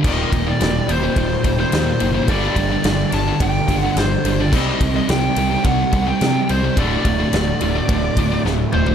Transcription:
0.04 D#1 D#2 A#2 D#3 G3 G4 D#5, kick, crash
0.32 D#1 D#2 A#2, kick, ride
0.47 D#2 A#2 D5
0.60 D#1 D#2 A#2, snare, ride
0.88 D#1 D#2 A#2 C5, ride
1.03 D#2 A#2
1.16 D#1 D#2 A#2, kick, ride
1.44 D#1 D#2 A#2, kick, ride
1.59 D#2 A#2 C5
1.72 D#2 A#2, snare, ride
2.00 F#1 D#2 A#2, ride
2.14 D#2 A#2
2.28 G1 G2 D3 G3 A#3 D4 G4 D5, kick, ride
2.56 G1 G2 D3, kick, ride
2.72 G2 D3
2.84 G1 G2 D3, snare, ride
3.12 G1 G2 D3 A5, ride
3.28 G2 D3
3.40 G1 G2 D3 G5, kick, ride
3.68 G1 G2 D3, kick, ride
3.80 F#5
3.85 G2 D3
3.96 G1 G2 D3 C5, snare, ride
4.25 G1 G2 D3, ride
4.40 G2 D3 D5
4.53 C2 C3 G3 C4 D#4 G4 C5 D#5, kick, crash
4.80 C2 C3 G3, kick, ride
4.96 C3 G3 D#5
5.09 C2 C3 G3 G5, snare, ride
5.36 C2 C3 G3, ride
5.51 C3 G3
5.64 C2 C3 G3 F#5, kick, ride
5.93 C2 C3 G3, kick, ride
6.07 C3 G3 G5
6.21 C3 G3, snare, ride
6.49 C2 C3 G3 C5, ride
6.64 C3 G3
6.77 D1 D2 A2 D3 A3 F#4 D5, kick, ride
7.05 D1 D2 A2, kick, ride
7.20 D2 A2
7.33 D1 D2 A2, snare, ride
7.61 D1 D2 A2, ride
7.76 D2 A2
7.89 D1 D2 A2, kick, ride
8.17 D1 D2 A2, kick, ride
8.32 D2 A2
8.45 D1 D2 A2, snare
8.73 D1 D2 A2 C5, mid tom
8.87 D2 A2, floor tom

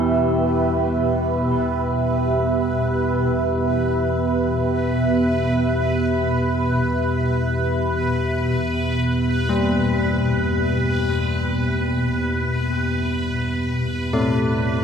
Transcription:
Already playing: E2 B2 B3 E4 G4 B4 E5
9.49 G3
14.13 A3

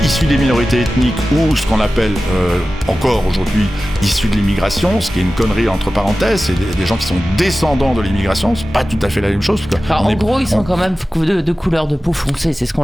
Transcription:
Already playing: A1 A2 E3 A3 C#4
0.05 mid tom
0.21 A1 A2 E3 A3, kick
0.38 snare
0.52 A1 A2 E3 A3, snare
0.70 kick
0.86 A1 A2 E3 A3, kick
1.02 kick
1.18 A1 A2 E3 A3, snare
1.35 snare
1.51 G1 G2 D3 G3, kick, crash
1.84 G1, open hi-hat
2.01 snare
2.16 G1 G2 D3 G3, snare, open hi-hat
2.49 G1 G2 D3 G3, open hi-hat
2.81 D2 G2 D3 G3, kick, open hi-hat
3.13 G1, open hi-hat
3.46 G1 G2 D3 G3, snare, open hi-hat
3.79 G2 D3 G3, open hi-hat
3.96 kick
4.11 G1 G2 D3 G3, kick, open hi-hat
4.44 G1, open hi-hat
4.76 E2 G2 D3 G3, snare, open hi-hat
5.09 G1 G2 D3 G3, open hi-hat
5.41 G1 G2 D3 G3, kick, open hi-hat
5.74 G1, open hi-hat
6.07 G1 G2 D3 G3, snare, open hi-hat
6.40 C#2 G2 D3 G3, open hi-hat
6.57 kick
6.72 D1 D2 A2 D3 A3 F#4, kick, crash

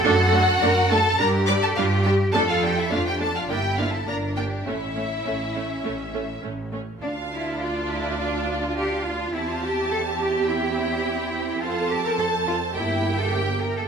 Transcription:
Already playing: A4
0.04 F#2 A3 D4 F#4 F#5
0.33 A3 D4
0.62 F#2 A3 D4 A#4
0.91 A3 D4 A4 A5
1.19 G2 G3 D4 G4 A#4 A#5
1.47 G3 D4 D5 D6
1.63 A4 A5
1.76 G2 G3 D4 F4 F5
2.04 G3 D4 G4 G5
2.33 F2 A3 D4 A4 A5
2.48 F4 F5
2.62 A3 D4 G4 G5
2.78 E4 E5
2.90 F2 A3 D4 F4 F5
3.06 G4 G5
3.20 A3 D4 A4 A5
3.35 F4 F5
3.48 G1 A#3 D4 E4 G4 G5
3.77 A#3 D4 F4 F5
3.92 A4 A5
4.07 G1 A#3 D4 A#4 A#5
4.37 A#3 D4 G4 G5
4.65 A1 A3 C#4 E4 E5
4.96 A3 C#4
5.26 A1 A3 C#4
5.55 A3 C#4
5.84 A1 A3 C#4
6.14 A3 C#4
6.43 A1 A3 C#4
6.73 A3 C#4
7.02 D2 D4 F4 F5 A5
7.32 E4
7.61 F4 D5
7.90 E4
8.19 D4
8.62 F4
8.76 G4 F5
9.05 F4
9.33 E2 C4 E4 G4 E5 A5
9.48 F4
9.63 G4
9.91 A4
10.19 G4
10.48 E4 G5
11.61 F2 F4 A4 C5 A5
11.89 G4
12.04 A#4
12.18 A4
12.47 F4
12.75 G1 A#3 E4 G4 E5 G5
13.19 A4
13.33 G4
13.62 A#4
13.76 A4

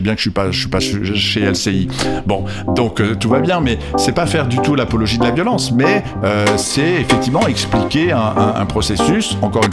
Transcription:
0.46 C3
0.78 C4 D#4 G4
1.10 G2
1.41 C4 D#4 F4
1.73 C3
2.04 C4 D#4 G4
2.36 G2
2.68 C4 D#4 F4
2.99 G2
3.30 B3 D4 G4
3.62 D2
3.94 B3 D4 G4
4.26 G2
4.57 B3 D4 G4
4.89 D2
5.20 B3 D4 F4
5.52 C3
5.84 C4 D#4 G4
6.15 G2
6.47 C4 D#4 G4, cross-stick, snare
6.79 C3
7.10 C4 D#4 G4, cross-stick, snare
7.41 G2, snare
7.73 C4 D#4 F4
8.05 G2
8.36 A#3 D4 G4
8.68 D2
8.99 A#3 D4 G4
9.31 G2
9.62 A#3 D4 G4, snare

